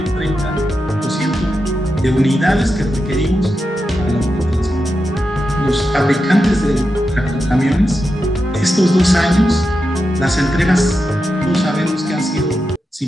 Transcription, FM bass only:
X:1
M:4/4
L:1/16
Q:"Swing 16ths" 1/4=94
K:Abmix
V:1 name="FM bass" clef=bass
A,,,3 A,,, z A,, z2 G,,,3 C,, A,, z2 G,,, | A,,,3 A,,, z A,, z2 E,, z C,, E,,4- E,, | A,,,3 A,,, z A,, z2 G,,,2 A,,,4 A,,, z | A,,,3 A,,, z A,, z2 E,, z C,, E,,4- E,, |
A,,,3 A,,, z A,, z8 z2 |]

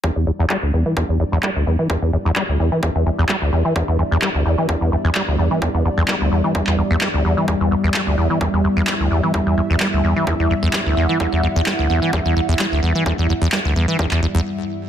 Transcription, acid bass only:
X:1
M:4/4
L:1/16
Q:"Swing 16ths" 1/4=129
K:Em
V:1 name="Acid bass" clef=bass
E,, E,, E,, E,, G, D,, E,, E, E,, E,, E,, E,, G, D,, E,, E, | E,, E,, E,, E,, G, D,, E,, E, E,, E,, E,, E,, G, D,, E,, E, | E,, E,, E,, E,, G, D,, E,, E, E,, E,, E,, E,, G, D,, E,, E, | E,, E,, E,, E,, G, D,, E,, E, E,, E,, E,, E,, G, D,, E,, E, |
E,, E,, E,, E,, G, D,, E,, E, E,, E,, E,, E,, G, D,, E,, E, | E,, E,, E,, E,, G, D,, E,, E, E,, E,, E,, E,, G, D,, E,, E, | E,, E,, E,, E,, G, D,, E,, E, E,, E,, E,, E,, G, D,, E,, E, | E,, E,, E,, E,, G, D,, E,, E, E,, E,, E,, E,, z4 |]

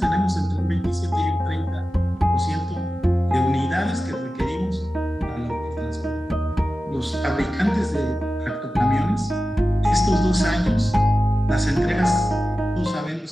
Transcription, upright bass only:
X:1
M:4/4
L:1/8
Q:"Swing 16ths" 1/4=110
K:Fm
V:1 name="Upright bass" clef=bass
F,,3 F,,4 F,, | F,,3 F,,4 z | E,,3 E,,4 E,, | E,,3 E,,4 z |
A,,,3 A,,,4 A,,, | A,,,3 A,,,4 z |]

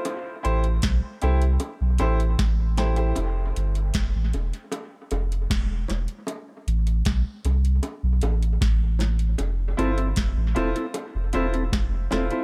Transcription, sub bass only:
X:1
M:4/4
L:1/16
Q:1/4=77
K:Flyd
V:1 name="Sub bass" clef=bass
z2 A,,,2 B,,, z C,,2 z B,,, A,,,2 A,,,4 | F,,,2 G,,,2 F,,, A,,, E,,, z3 F,,,2 E,,,2 E,,, z | z2 A,,,2 B,,, z C,,2 z B,,, A,,,2 A,,,4 | F,,,2 G,,,2 F,,, A,,, E,,, z2 F,,, E,,,2 F,,,2 E,,, z |]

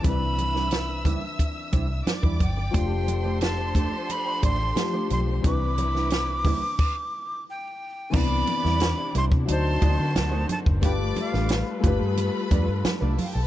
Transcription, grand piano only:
X:1
M:4/4
L:1/8
Q:1/4=89
K:C
V:1 name="Grand piano"
[E,CDB]8 | [F,A,DFG]6 [F,A,DG]2 | [E,CDB]4 z4 | [E,B,CD]4 [^F,D_Ec]4 |
[A,FGB]3 [A,FGB]4- [A,FGB] |]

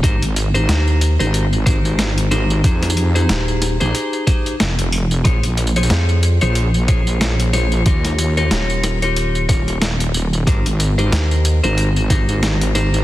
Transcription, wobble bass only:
X:1
M:4/4
L:1/16
Q:"Swing 16ths" 1/4=92
K:Ab
V:1 name="Wobble bass" clef=bass
A,,, A,,,3 z3 A,,,3 A,,,6 | F,,4 z3 B,,, z4 F,,,4 | B,,, B,,,3 z3 B,,,3 B,,,6 | E,,4 z6 E,,,6 |
A,,, A,,,3 z3 A,,,3 A,,,6 |]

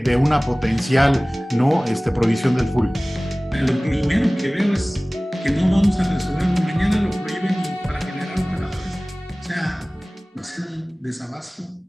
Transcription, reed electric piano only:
X:1
M:4/4
L:1/16
Q:"Swing 16ths" 1/4=83
K:F#m
V:1 name="Reed electric piano"
z6 [F,CEA]3 [F,CEA]6- [F,CEA]- | [F,CEA]6 [F,CEA]8- [F,CEA]2 | z6 [F,A,DA]3 z6 z | z6 [F,A,DA]8- [F,A,DA]2 |]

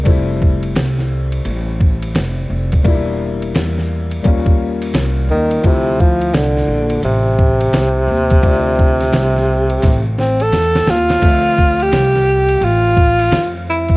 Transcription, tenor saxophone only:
X:1
M:4/4
L:1/16
Q:"Swing 16ths" 1/4=86
K:Dm
V:1 name="Tenor saxophone"
z16 | z12 z2 _E,2 | C,2 F,2 D,4 C,8- | C,8- C,2 C A3 F2- |
F3 G4- G F6 E2 |]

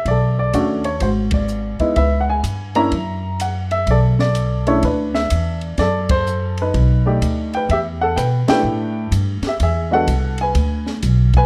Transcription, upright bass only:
X:1
M:4/4
L:1/8
Q:"Swing" 1/4=126
K:Bm
V:1 name="Upright bass" clef=bass
B,,,2 ^D,,2 ^G,,,3 z | C,,2 G,,2 F,,4 | B,,,4 D,,2 E,,2 | F,,4 B,,,2 D,,2 |
[K:Em] E,,2 B,, z A,,2 G,, z | E,,2 C,,2 D,,2 B,,,2 |]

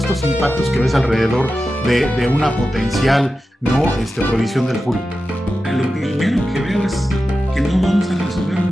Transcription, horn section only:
X:1
M:4/4
L:1/8
Q:1/4=166
K:C
V:1 name="Horn section"
c _B4- B G A | d2 B2 A3 B | [GBd] z3 [GBd] [GBd] z [GBd] | z8 |
z8 | z8 |]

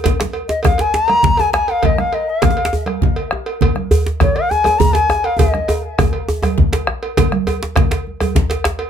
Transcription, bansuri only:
X:1
M:12/8
L:1/8
Q:3/8=135
K:Fphr
V:1 name="Bansuri"
z3 e f a b3 a a f | e f e f3 z6 | z4 d f a2 b a2 f | e2 z8 z2 |
z12 |]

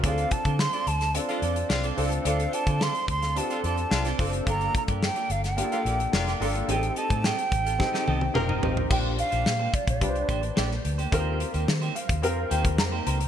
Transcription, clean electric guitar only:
X:1
M:4/4
L:1/16
Q:1/4=108
K:Bb
V:1 name="Clean electric guitar"
[CFAd]2 z [CFAd] z [CFAd] z3 [CFAf] [CFAd] z2 [CFAd] [CFAd] z | [CFAd] z [CFAd] [CFAd] [CFAd] z2 [CFAf] z [CFAd] [CFAd] z2 [CFAd] [CFAd] z | [B,FGd]2 z [B,FGd] z [B,FGd] z3 [B,FGf] [B,FGd] z2 [B,FGd] [B,FGd] z | [CGAe] z [CGAe] [CGAe] [CGAe] z2 [CGAf] z [CGAe] [CGAe] z2 [CFBe] [CFBe] z |
[B,DGc]2 z [B,DGc] z [B,DGc] z4 [B,DGc] z [B,DGd] z2 [B,DGc] | [B,EGc]2 z [B,EGc] z [B,EGc] z4 [B,EGc] z2 [B,EGc] [B,EGc] z |]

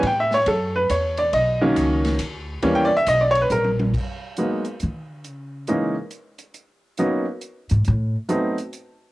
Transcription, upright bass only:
X:1
M:3/4
L:1/8
Q:"Swing" 1/4=138
K:B
V:1 name="Upright bass" clef=bass
=A,,2 F,,2 E,,2 | B,,,2 C,,2 =D,,2 | D,,2 B,,,2 A,,,2 | z4 D, =D, |
C,3 z3 | z4 z G,, | =A,, z4 z |]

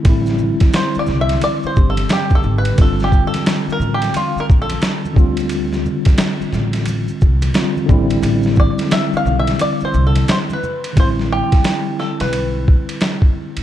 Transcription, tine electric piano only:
X:1
M:4/4
L:1/8
Q:"Swing 16ths" 1/4=88
K:Am
V:1 name="Tine electric piano"
[D,G,CE]4- [D,G,CE] [D,G,CG]3 | [D,G,CF]6- [D,G,CF] [D,G,CF]- | [D,G,CF]6 [D,G,CF] [D,G,CE]- | [D,G,CE]6- [D,G,CE] z |
[D,G,CE]8 |]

